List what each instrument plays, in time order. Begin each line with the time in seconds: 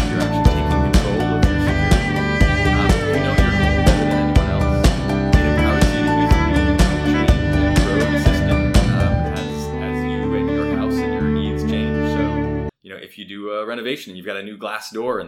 Already playing: fingered electric bass A1, grand piano D2 D3 F#3 A3 D4 A4 B4 C5 D5 E5, steel-string acoustic guitar D3 F#3 A3 D4 F#4, cello D4, mandolin D5 F#5
0.20 grand piano F#3 A3 D4 A4 D5, steel-string acoustic guitar A3 D4 F#4, mandolin A5, clap
0.44 fingered electric bass D2, steel-string acoustic guitar F#3 A3 D4 F#4, grand piano F#3 A3 D4 A4 B4, mandolin D5, kick, floor tom
0.69 fingered electric bass C2, grand piano F#3 A3 D4 A4 D5, steel-string acoustic guitar A3 D4 F#4, mandolin D6, floor tom
0.93 fingered electric bass B1, steel-string acoustic guitar D3 F#3 A3 D4 F#4, grand piano F#3 A3 D4 A4 D5, mandolin D5, kick, snare, clap
1.17 fingered electric bass A1, grand piano F#3 A3 D4 A4 D5, steel-string acoustic guitar A3 D4 F#4, mandolin F#5
1.42 fingered electric bass G1, grand piano G1 G2 G3 B3 D4 B4 D5, steel-string acoustic guitar G2 D3 G3 B3 D4 G4, cello D4, mandolin D5, kick, floor tom
1.66 grand piano G3 B3 D4 B4 E5, steel-string acoustic guitar G3 B3 D4 G4, cello G4, mandolin G5, floor tom
1.91 fingered electric bass D2, steel-string acoustic guitar G2 D3 G3 B3 D4 G4, grand piano G3 B3 D4 B4 E5, mandolin D5, kick, snare, clap
2.15 grand piano G3 B3 D4 B4 D5, steel-string acoustic guitar G3 B3 D4 G4, cello G4, mandolin B5
2.40 fingered electric bass G1, steel-string acoustic guitar G3 B3 D4 G4, grand piano G3 B3 D4 B4 E5, mandolin D5, kick, floor tom
2.64 fingered electric bass B1, grand piano G3 B3 D4 B4 D5, steel-string acoustic guitar G3 B3 D4 G4, mandolin D6, floor tom
2.89 steel-string acoustic guitar G2 D3 G3 B3 D4 G4, grand piano G3 B3 D4 B4 D5, cello A4, mandolin D5, kick, snare, clap
3.13 grand piano G3 B3 D4 B4 E5, steel-string acoustic guitar G3 B3 D4 G4, cello G4, mandolin G5
3.37 fingered electric bass G1, grand piano G1 G2 G3 B3 D4 B4 D5, steel-string acoustic guitar G2 D3 G3 B3 D4 G4, mandolin D5, kick, floor tom
3.62 grand piano G3 B3 D4 B4 D5, steel-string acoustic guitar G3 B3 D4 G4, mandolin G5, floor tom
3.86 fingered electric bass D2, steel-string acoustic guitar G2 D3 G3 B3 D4 G4, grand piano G3 B3 D4 B4 D5, mandolin D5, kick, snare, clap
4.11 grand piano G3 B3 D4 B4 D5, steel-string acoustic guitar G3 B3 D4 G4, mandolin B5
4.35 fingered electric bass G1, steel-string acoustic guitar G3 B3 D4 G4, grand piano G3 B3 D4 B4 E5, mandolin D5, kick, floor tom
4.60 fingered electric bass B1, grand piano G3 B3 D4 B4 D5, steel-string acoustic guitar G3 B3 D4 G4, mandolin D6, floor tom
4.84 fingered electric bass C2, steel-string acoustic guitar G2 D3 G3 B3 D4 G4, grand piano G3 B3 D4 B4 E5 G5, mandolin D5, kick, snare, clap
5.08 grand piano G3 B3 D4 B4 E5, steel-string acoustic guitar G3 B3 D4 G4, mandolin G5
5.32 fingered electric bass D2, grand piano D2 D3 F#3 A3 D4 A4 D5, steel-string acoustic guitar D3 F#3 A3 D4 F#4, cello D4, mandolin D5, kick, floor tom
5.56 grand piano F#3 A3 D4 A4 D5, steel-string acoustic guitar A3 D4 F#4, cello E4, mandolin F#5, floor tom
5.69 cello D4
5.81 fingered electric bass A1, steel-string acoustic guitar D3 F#3 A3 D4 F#4, grand piano F#3 A3 D4 A4 D5, mandolin D5, kick, snare, clap
6.05 grand piano F#3 A3 D4 A4 D5, steel-string acoustic guitar D4 F#4, mandolin A5
6.09 steel-string acoustic guitar A3
6.18 cello D4
6.29 fingered electric bass D2, grand piano F#3 A3 D4 A4 B4, steel-string acoustic guitar F#3 A3 D4 F#4, cello E4, mandolin D5, kick, floor tom
6.53 fingered electric bass F#2, grand piano F#3 A3 D4 A4 D5, cello D4, steel-string acoustic guitar D4 F#4, mandolin D6, floor tom
6.57 steel-string acoustic guitar A3
6.77 fingered electric bass D2, steel-string acoustic guitar D3 F#3 A3 D4 F#4, grand piano F#3 A3 D4 A4 D5, cello D4, mandolin D5, kick, snare, clap
7.03 grand piano F#3 A3 D4 A4 D5, steel-string acoustic guitar A3 D4 F#4, mandolin F#5
7.14 cello E4
7.27 grand piano G1 G2 G3 B3 D4 B4 D5, fingered electric bass G1, steel-string acoustic guitar G2 D3 G3 B3 D4 G4, cello D4, mandolin D5, kick, floor tom
7.52 grand piano G3 B3 D4 B4 E5, steel-string acoustic guitar G3 B3 D4 G4, mandolin G5, floor tom
7.76 fingered electric bass D2, steel-string acoustic guitar G2 D3 G3 B3 D4 G4, grand piano G3 B3 D4 B4 D5, mandolin D5, kick, snare, clap
8.00 grand piano G3 B3 D4 B4 D5, steel-string acoustic guitar G3 B3 D4 G4, mandolin B5, clap
8.25 fingered electric bass G1, steel-string acoustic guitar G3 B3 D4 G4, grand piano G3 B3 D4 B4 E5, mandolin D5, kick, floor tom
8.49 fingered electric bass B1, grand piano G3 B3 D4 B4 D5, steel-string acoustic guitar G3 B3 D4 G4, mandolin D6, floor tom
8.74 fingered electric bass A1, steel-string acoustic guitar G2 D3 G3 B3 D4 G4, grand piano G3 B3 D4 B4 D5 F#5, mandolin D5, kick, snare, clap
8.87 high tom
8.98 grand piano G3 B3 D4 B4 D5 G5, steel-string acoustic guitar G3 B3 D4 G4, mandolin G5, mid tom
9.12 floor tom
9.23 fingered electric bass D2, steel-string acoustic guitar D3 B3, cello B3
9.36 steel-string acoustic guitar D4
9.49 cello A3, steel-string acoustic guitar F#4
9.73 steel-string acoustic guitar A3, cello B3
9.98 steel-string acoustic guitar A4
10.22 steel-string acoustic guitar A2 D4, cello C4
10.48 cello D4, steel-string acoustic guitar F#4
10.71 steel-string acoustic guitar A3, cello C4
10.96 cello B3, steel-string acoustic guitar A4
11.20 fingered electric bass D2, steel-string acoustic guitar D3 D4, cello A3
11.45 cello A3, steel-string acoustic guitar F#4
11.68 steel-string acoustic guitar A3, cello D4
11.94 steel-string acoustic guitar A4
12.18 steel-string acoustic guitar A2 D4
12.44 steel-string acoustic guitar F#4